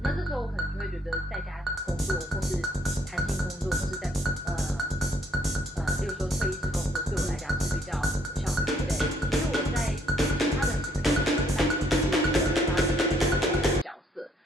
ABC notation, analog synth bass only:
X:1
M:4/4
L:1/16
Q:1/4=139
K:Ablyd
V:1 name="Analog synth bass" clef=bass
G,,,16 | z G,,, A,,, G,,, z G,,, G,,, G,,, z G,,, G,,, G,,, z G,,, G,,, G,,, | z G,,, A,,, G,,, z G,,, G,,, G,,, z G,,, G,,, G,,, z G,,, G,,, G,,, | z G,,, A,,, G,,, z G,,, G,,, G,,, z G,,, G,,, G,,, z G,,, G,,, G,,, |
z G,,, A,,, G,,, z G,,, G,,, G,,, z G,,, A,,, G,,, z G,,, G,,, G,,, | z G,,, A,,, G,,, z G,,, G,,, G,,, z G,,, G,,, G,,, z G,,, G,,, G,,, | z G,,, A,,, G,,, z G,,, G,,, G,,, z G,,, G,,, G,,, z G,,, G,,, G,,, | z G,,, A,,, G,,, z G,,, G,,, G,,, z G,,, G,,, G,,, z G,,, G,,, G,,, |]